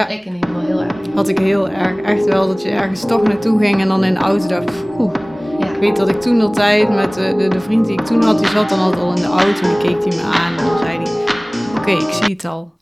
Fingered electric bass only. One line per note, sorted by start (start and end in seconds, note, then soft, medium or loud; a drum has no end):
0.43 0.50 D#2 medium
0.79 0.86 A#1 medium
1.02 1.09 A#1 medium
1.14 1.21 A#1 medium
1.37 muted fingered electric bass stroke soft
1.49 1.57 D#2 medium
1.61 1.68 D#2 medium
2.08 2.16 G#2 medium
2.20 2.27 F1 medium
2.32 2.39 G#1 medium
2.68 2.75 G#2 medium
2.91 2.98 F1 medium
3.03 3.10 A#2 medium
3.38 3.46 A#1 medium
3.50 3.58 A#1 medium
3.97 4.05 A#2 medium
4.09 4.16 G#1 medium
4.21 4.28 D#2 medium
4.56 4.64 A#1 medium
4.80 4.87 A#1 medium
4.92 4.99 A#1 medium
5.15 muted fingered electric bass stroke soft
5.27 5.35 D#2 medium
5.39 5.46 D#2 medium
5.86 5.94 G#2 medium
5.98 6.05 F1 medium
6.10 6.17 G#1 medium
6.45 6.53 G#2 medium
6.69 6.76 F1 medium
6.81 6.88 A#2 medium
7.16 7.24 A#1 medium
7.64 7.92 A#1 medium
7.99 8.06 D#2 medium
8.35 8.42 A#1 medium
8.58 8.65 A#1 medium
8.69 8.77 A#1 medium
8.93 muted fingered electric bass stroke soft
9.05 9.12 D#2 medium
9.17 9.24 D#2 medium
9.64 9.72 G#2 medium
9.76 9.83 F1 medium
9.88 9.95 G#1 medium
10.23 10.31 G#2 medium
10.47 10.54 F1 medium
10.59 10.66 A#2 medium
10.94 11.02 A#1 medium
11.06 11.13 A#1 medium
11.53 11.61 A#2 medium
11.65 11.72 G#1 medium
11.77 11.84 D#2 medium
12.13 12.20 A#1 medium